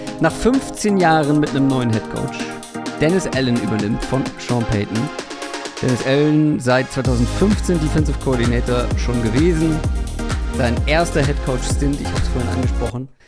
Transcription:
Already playing: C4 D#4 G#4 C5 G#5
0.07 snare, closed hi-hat
0.19 closed hi-hat
0.30 C4 D#4 G#4 C5 F5, open hi-hat
0.42 closed hi-hat
0.54 C4 D#4 G#4 C5 F5, snare, closed hi-hat
0.65 closed hi-hat
0.77 open hi-hat
0.88 C4 D#4 G#4 C5 F5, closed hi-hat
1.00 snare, closed hi-hat
1.12 closed hi-hat
1.23 C4 D#4 G#4 C5 D#5, open hi-hat
1.35 closed hi-hat
1.47 A#3 D#4 G4 A#4 D#5, snare, closed hi-hat
1.58 closed hi-hat
1.70 open hi-hat
1.81 A#3 D#4 G4 A#4 G5, closed hi-hat
1.93 snare, closed hi-hat
2.05 closed hi-hat
2.16 A#3 D#4 G4 A#4 F5, open hi-hat
2.28 closed hi-hat
2.40 A#3 D#4 G4 A#4 F5, snare, closed hi-hat
2.51 open hi-hat
2.63 open hi-hat
2.74 A#3 D#4 G4 A#4 F5, closed hi-hat
2.86 snare, closed hi-hat
2.98 closed hi-hat
3.09 A#3 D#4 G4 A#4 D#5, open hi-hat
3.21 closed hi-hat
3.33 C4 F4 G#4 C5 F5, kick, snare, closed hi-hat
3.44 closed hi-hat
3.56 snare, open hi-hat
3.67 C4 F4 G#4 C5 G#5, closed hi-hat
3.79 kick, snare, closed hi-hat
3.91 closed hi-hat
4.02 C4 F4 G#4 C5 G5, snare, open hi-hat
4.14 closed hi-hat
4.26 kick, snare, closed hi-hat
4.37 closed hi-hat
4.49 snare, open hi-hat
4.60 C4 F4 G#4 C5 G5, closed hi-hat
4.72 kick, snare, closed hi-hat
4.84 closed hi-hat
4.95 C4 F4 G#4 C5 F5, snare, open hi-hat
5.07 closed hi-hat
5.19 C#4 G#4, kick, snare, closed hi-hat
5.30 snare, closed hi-hat
5.42 snare, open hi-hat
5.54 C#4 F4 G#4 C#5 A#5, snare, closed hi-hat
5.65 kick, snare, closed hi-hat
5.77 snare, closed hi-hat
5.88 C#4 F4 G#4 C#5 G#5, snare, open hi-hat
6.00 snare, closed hi-hat
6.12 C#4 F4 G#4 C#5 G#5
6.70 C#4 F4 G#4 C#5 G#5
7.05 G#1 C4 D#4 G#4 C5 D#5, kick, closed hi-hat, crash, ride, shaker
7.16 closed hi-hat, shaker
7.28 open hi-hat
7.40 G#1 C4 D#4 G#4 C5 G#5, closed hi-hat, shaker
7.51 kick, clap, closed hi-hat, ride, shaker
7.63 closed hi-hat, shaker
7.74 G#1 C4 D#4 G#4 C5 F5, open hi-hat
7.86 closed hi-hat, shaker
7.98 G#1 C4 D#4 C5, kick, closed hi-hat, ride, shaker
8.09 closed hi-hat, shaker
8.21 open hi-hat
8.33 G#1 C4 D#4 G#4 C5 F5, closed hi-hat, shaker
8.44 kick, clap, closed hi-hat, ride, shaker
8.56 closed hi-hat, shaker
8.67 G#1 C4 D#4 G#4 C5 D#5, open hi-hat
8.79 closed hi-hat, shaker
8.91 D#1 A#3 G4 A#4, kick, closed hi-hat, ride, shaker
9.02 closed hi-hat, shaker
9.14 open hi-hat
9.26 D#1 A#3 D#4 G4 A#4 G5, closed hi-hat, shaker
9.37 kick, clap, closed hi-hat, ride, shaker
9.49 closed hi-hat, shaker
9.61 D#1 A#3 D#4 G4 A#4 F5, open hi-hat
9.72 closed hi-hat, shaker
9.84 D#1 A#3 G4 F5, kick, closed hi-hat, ride, shaker
9.95 open hi-hat, shaker
10.07 open hi-hat
10.19 D#1 A#3 D#4 G4 A#4 F5, closed hi-hat, shaker
10.30 kick, clap, closed hi-hat, ride, shaker
10.42 closed hi-hat, shaker
10.54 D#2 A#3 D#4 G4 A#4 D#5, open hi-hat
10.65 closed hi-hat, shaker
10.77 F1 C4 F4 G#4, kick, closed hi-hat, ride, shaker
10.88 closed hi-hat, shaker
11.00 open hi-hat
11.12 F1 C4 F4 G#4 C5 G#5, closed hi-hat, shaker
11.23 kick, clap, closed hi-hat, ride, shaker
11.35 closed hi-hat, shaker
11.47 F1 C4 F4 G#4 C5 G5, open hi-hat
11.58 closed hi-hat, shaker
11.70 F1 C4 F4 G#4 C5, kick, closed hi-hat, ride, shaker
11.81 closed hi-hat, shaker
11.93 open hi-hat
12.05 F2 C4 F4 G#4 C5 G5, closed hi-hat, shaker
12.16 kick, clap, closed hi-hat, ride, shaker
12.28 closed hi-hat, shaker
12.40 F2 C4 F4 G#4 C5 F5, open hi-hat
12.51 closed hi-hat, shaker
12.63 C#2 C#4 G#4 C#5, kick, closed hi-hat, ride, shaker
12.75 closed hi-hat, shaker
12.86 open hi-hat

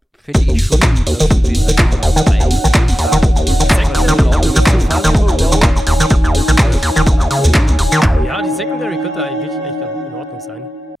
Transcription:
0.34 D#1 D#2 D#4, kick, shekere
0.48 D#2, shekere
0.59 F#2, open hi-hat
0.72 A#1 D#3, shekere
0.77 C#5
0.82 A#2, kick, clap, shekere
0.87 F#5
0.96 D#1 D#2, shekere
1.07 D#2, open hi-hat
1.20 D#1 D#3, shekere
1.31 C#2, kick, shekere
1.44 D#2, shekere
1.55 D#1 F#2, open hi-hat
1.68 D#3, shekere
1.78 A#2, kick, clap, shekere
1.91 D#2, shekere
2.03 D#1 D#2, open hi-hat
2.16 D#3, shekere
2.27 D#1 D#2, kick, shekere
2.40 D#2, shekere
2.51 F#2, open hi-hat
2.64 A#1 D#3, shekere
2.74 A#2, kick, clap, shekere
2.88 D#1 D#2, open hi-hat, shekere
2.99 D#2, open hi-hat
3.12 D#1 D#3, shekere
3.23 C#2, kick, shekere
3.36 D#2, shekere
3.47 D#1 F#2, open hi-hat
3.60 D#3, shekere
3.70 A#2, kick, clap, shekere
3.84 D#2, shekere
3.95 D#1 D#2, open hi-hat
4.08 D#3 G#5, shekere
4.19 D#1 D#2, kick, shekere
4.32 D#2, shekere
4.43 F#2, open hi-hat
4.56 A#1 D#3, shekere
4.66 A#2, kick, clap, shekere
4.80 D#1 D#2, shekere
4.91 D#2, open hi-hat
5.04 D#1 D#3, shekere
5.15 C#2, kick, shekere
5.28 D#2, shekere
5.39 D#1 F#2, open hi-hat
5.52 D#3, shekere
5.62 A#2, kick, clap, shekere
5.76 D#2, shekere
5.87 D#1 D#2, open hi-hat
6.00 D#3, shekere
6.10 D#1 D#2, kick, shekere
6.24 D#2, shekere
6.35 F#2, open hi-hat
6.48 A#1 D#3, shekere
6.58 A#2, kick, clap, shekere
6.72 D#1 D#2, open hi-hat, shekere
6.83 D#2, open hi-hat
6.96 D#1 D#3, shekere
7.07 C#2, kick, shekere
7.20 D#2, shekere
7.31 C#3, open hi-hat
7.44 D#1 D#2, shekere
7.54 G#2, kick, clap, shekere
7.68 C#2 D#2, shekere
7.79 D#1 D#2, open hi-hat
7.92 D#3, shekere
8.02 D#1 D#2 D#4, kick, clap, floor tom
8.11 C#5
8.18 F#5

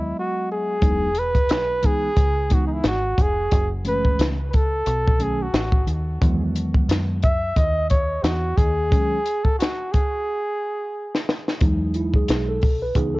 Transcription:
Already playing: D#2 F#3 G#3 B3 E4 D#5
0.19 F#4
0.52 G#4
0.81 E1 F#3 G#3 B3 D#4, kick, closed hi-hat
1.15 B4, closed hi-hat
1.35 kick, closed hi-hat
1.49 B1, snare, closed hi-hat
1.82 E3 G#3 B3 D#4 G#4, kick, closed hi-hat
2.16 C#2, kick, closed hi-hat
2.49 E3 G#3 B3 D#4, kick, closed hi-hat
2.54 F#4
2.67 D#4
2.73 E4
2.84 G#1 F#4, snare, closed hi-hat
3.18 F1, kick, closed hi-hat
3.22 G#4
3.51 F#1, kick, closed hi-hat
3.84 E3 G#3 A3 C#4, closed hi-hat
3.88 B4
4.05 kick
4.19 C#2, snare, closed hi-hat
4.49 B4, closed hi-hat
4.54 A4, kick
4.86 B1, closed hi-hat
5.08 kick
5.19 D#3 F#3 A3 C#4 G#4, closed hi-hat
5.43 F#4
5.54 A1, snare, closed hi-hat
5.72 kick
5.87 D#2, closed hi-hat
6.21 E2 D#3 F#3 G3 B3, kick, closed hi-hat
6.28 G#3
6.56 closed hi-hat
6.75 kick
6.89 F#2, snare, closed hi-hat
7.23 E5, kick, closed hi-hat
7.56 D#2 D#5, kick, closed hi-hat
7.90 C#5, kick, closed hi-hat
8.23 E2 F#4, snare, closed hi-hat
8.57 D#2 G#4, kick, closed hi-hat
8.90 D#3 F#3 G#3 C#4, kick, closed hi-hat
9.26 closed hi-hat
9.44 A4, kick
9.59 F#4, snare, closed hi-hat
9.92 G#4, kick, closed hi-hat
11.15 snare
11.29 snare
11.48 snare
11.60 E2 F#3 G#3 D#4, kick, closed hi-hat
11.94 E4, closed hi-hat
12.14 G#4, kick
12.28 B1, snare, closed hi-hat
12.49 A4
12.61 kick, open hi-hat
12.82 B4
12.95 C#2 E3 B3 D#4 G#4, kick, closed hi-hat
13.14 A4

